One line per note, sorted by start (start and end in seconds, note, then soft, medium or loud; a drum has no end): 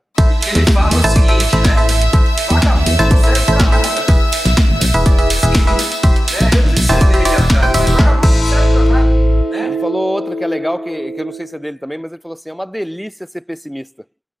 0.18 0.27 A1 loud
0.18 0.28 E4 medium
0.18 0.28 A4 medium
0.18 0.28 C5 medium
0.18 0.28 E5 loud
0.18 8.00 E5 medium
0.18 8.00 E6 medium
0.18 kick loud
0.18 closed hi-hat medium
0.18 ride medium
0.42 open hi-hat loud
0.42 ride medium
0.55 0.64 E2 loud
0.55 snare medium
0.55 closed hi-hat medium
0.67 kick loud
0.67 snare loud
0.67 closed hi-hat medium
0.67 ride medium
0.80 0.88 D2 medium
0.91 1.01 E2 loud
0.91 open hi-hat loud
0.91 ride medium
1.04 1.47 A1 medium
1.04 1.13 E4 loud
1.04 1.13 A4 medium
1.04 1.13 C5 medium
1.04 1.13 A5 loud
1.04 closed hi-hat medium
1.16 1.25 E4 medium
1.16 1.25 A4 medium
1.16 1.25 C5 medium
1.16 1.25 D5 medium
1.16 kick loud
1.16 closed hi-hat medium
1.16 ride medium
1.28 1.38 E4 medium
1.28 1.38 A4 medium
1.28 1.38 C5 medium
1.28 1.38 E5 medium
1.28 closed hi-hat soft
1.40 open hi-hat loud
1.40 ride medium
1.53 2.08 A1 loud
1.53 1.74 E4 medium
1.53 1.74 A4 medium
1.53 1.74 C5 medium
1.53 1.74 E5 medium
1.53 closed hi-hat medium
1.64 kick loud
1.64 snare loud
1.64 closed hi-hat medium
1.64 open hi-hat medium
1.77 1.87 E4 medium
1.77 1.87 A4 medium
1.77 1.87 C5 medium
1.77 1.87 E5 loud
1.77 snare soft
1.89 snare soft
1.89 open hi-hat loud
1.89 ride medium
2.02 closed hi-hat medium
2.13 2.23 A1 loud
2.13 2.23 E4 medium
2.13 2.23 A4 medium
2.13 2.23 C5 medium
2.13 2.23 E5 loud
2.13 kick loud
2.13 closed hi-hat medium
2.13 ride medium
2.26 ride soft
2.38 open hi-hat loud
2.38 ride medium
2.50 2.59 E2 loud
2.50 closed hi-hat medium
2.62 kick loud
2.62 snare loud
2.62 closed hi-hat medium
2.62 ride medium
2.75 2.83 D2 medium
2.75 snare soft
2.86 2.96 E2 loud
2.86 open hi-hat loud
2.86 ride medium
2.99 3.42 A1 medium
2.99 3.08 E4 loud
2.99 3.08 A4 medium
2.99 3.08 C5 medium
2.99 3.08 A5 loud
2.99 snare medium
2.99 closed hi-hat medium
3.11 3.20 E4 medium
3.11 3.20 A4 medium
3.11 3.20 C5 medium
3.11 3.20 D5 medium
3.11 kick loud
3.11 closed hi-hat medium
3.11 ride medium
3.23 3.33 E4 medium
3.23 3.33 A4 medium
3.23 3.33 C5 medium
3.23 3.33 E5 medium
3.23 closed hi-hat soft
3.35 open hi-hat loud
3.35 ride medium
3.48 3.79 A1 loud
3.48 3.69 E4 medium
3.48 3.69 A4 medium
3.48 3.69 C5 medium
3.48 3.69 E5 loud
3.48 closed hi-hat medium
3.60 kick loud
3.60 snare loud
3.60 closed hi-hat medium
3.60 ride medium
3.72 3.82 E4 medium
3.72 3.82 A4 medium
3.72 3.82 C5 medium
3.72 3.82 E5 loud
3.84 open hi-hat loud
3.84 ride medium
3.97 snare soft
3.97 closed hi-hat medium
4.08 4.18 E1 loud
4.08 4.19 E4 medium
4.08 4.19 G#4 medium
4.08 4.19 B4 medium
4.08 4.19 E5 loud
4.08 kick loud
4.08 closed hi-hat medium
4.08 ride medium
4.08 tambourine soft
4.32 open hi-hat loud
4.32 ride medium
4.32 tambourine medium
4.45 4.54 B1 loud
4.45 snare medium
4.45 closed hi-hat medium
4.45 tambourine medium
4.57 kick loud
4.57 snare loud
4.57 closed hi-hat medium
4.57 ride medium
4.57 tambourine soft
4.70 4.78 G#1 medium
4.81 4.91 B1 loud
4.81 open hi-hat loud
4.81 ride medium
4.81 tambourine loud
4.94 5.37 E1 medium
4.94 5.03 E4 loud
4.94 5.03 G#4 medium
4.94 5.03 B4 medium
4.94 5.03 E5 loud
4.94 closed hi-hat medium
4.94 tambourine medium
5.05 5.16 E4 medium
5.05 5.16 G#4 medium
5.05 5.16 B4 medium
5.05 5.16 D5 medium
5.05 kick loud
5.05 closed hi-hat medium
5.05 ride medium
5.05 tambourine soft
5.18 5.28 E4 medium
5.18 5.28 G#4 medium
5.18 5.28 B4 medium
5.18 5.28 E5 medium
5.18 closed hi-hat soft
5.30 open hi-hat loud
5.30 ride medium
5.30 tambourine loud
5.43 5.74 E1 loud
5.43 5.64 E4 medium
5.43 5.64 G#4 medium
5.43 5.64 B4 medium
5.43 5.64 E5 medium
5.43 closed hi-hat medium
5.43 tambourine medium
5.55 kick loud
5.55 snare loud
5.55 closed hi-hat medium
5.55 open hi-hat medium
5.55 tambourine soft
5.67 5.77 E4 loud
5.67 5.77 G#4 medium
5.67 5.77 B4 medium
5.67 5.77 E5 loud
5.67 snare soft
5.79 snare soft
5.79 open hi-hat loud
5.79 ride medium
5.79 tambourine medium
5.92 closed hi-hat medium
5.92 tambourine medium
6.03 6.13 E1 loud
6.03 6.14 E4 medium
6.03 6.14 G4 medium
6.03 6.14 C5 medium
6.03 6.14 E5 loud
6.03 kick loud
6.03 closed hi-hat medium
6.03 ride medium
6.03 tambourine soft
6.16 closed hi-hat soft
6.16 ride soft
6.28 open hi-hat loud
6.28 ride medium
6.28 tambourine medium
6.40 6.49 B1 loud
6.40 closed hi-hat soft
6.40 tambourine medium
6.52 kick loud
6.52 snare loud
6.52 closed hi-hat medium
6.52 ride medium
6.52 tambourine soft
6.65 6.73 A1 medium
6.65 snare soft
6.77 6.86 B1 loud
6.77 open hi-hat loud
6.77 ride medium
6.77 tambourine medium
6.88 7.33 E1 medium
6.88 6.98 E4 loud
6.88 6.98 G4 medium
6.88 6.98 C5 medium
6.88 6.98 A5 loud
6.88 snare medium
6.88 closed hi-hat medium
6.88 tambourine medium
7.01 7.11 E4 medium
7.01 7.11 G4 medium
7.01 7.11 C5 medium
7.01 7.11 D5 medium
7.01 kick loud
7.01 closed hi-hat medium
7.01 ride medium
7.01 tambourine soft
7.14 7.23 E4 medium
7.14 7.23 G4 medium
7.14 7.23 C5 medium
7.14 7.23 E5 medium
7.14 closed hi-hat soft
7.25 7.36 E4 loud
7.25 7.36 G4 medium
7.25 7.36 C5 medium
7.25 7.36 D5 loud
7.25 open hi-hat loud
7.25 ride medium
7.25 tambourine loud
7.38 7.62 E1 loud
7.38 closed hi-hat medium
7.38 tambourine medium
7.50 kick loud
7.50 snare loud
7.50 closed hi-hat medium
7.50 ride medium
7.50 tambourine soft
7.62 7.71 E1 medium
7.62 7.72 E4 loud
7.62 7.72 G4 medium
7.62 7.72 C5 medium
7.62 7.72 G5 loud
7.74 7.84 D1 medium
7.74 7.96 E4 medium
7.74 7.96 G4 medium
7.74 7.96 C5 medium
7.74 7.96 E5 medium
7.74 open hi-hat loud
7.74 ride medium
7.74 tambourine medium
7.87 7.96 E1 medium
7.87 snare medium
7.87 closed hi-hat medium
7.87 tambourine medium
7.99 8.13 A1 loud
7.99 8.13 E4 medium
7.99 8.13 A4 medium
7.99 8.13 C5 medium
7.99 8.13 E5 loud
7.99 kick loud
7.99 snare medium
8.23 9.41 A1 loud
8.23 11.36 E4 medium
8.23 11.36 A4 medium
8.23 11.36 C5 medium
8.23 11.36 E5 medium
8.23 kick loud
8.23 crash medium